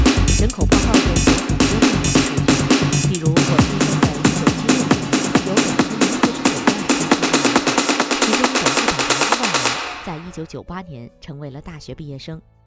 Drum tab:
HH |xxoxxxoxx-oxxxox|xxo-xxoxx-oxxxox|xxoxxxoxx-oxxxox|xxoxxxoxx-oxxxox|
SH |----------------|----------------|xxxxxxxxxxxxxxxx|xxxxxxxxxxxxxxxx|
SD |o-----o-o--o--o-|o--o--o-o-----o-|o-o-o-o-o-o-o-o-|o-o-o-o-o-o-o-o-|
BD |----------------|----------------|o---o-o-o---o---|o---o---o-o-o---|

HH |xxoxxxoxx-oxxxox|xxooxxox--------|
SH |xxxxxxxxxxxxxxxx|xxxxxxxx--------|
SD |oooooooooooooooo|oooooooo--------|
BD |o---o-o-o---o---|o---o-----------|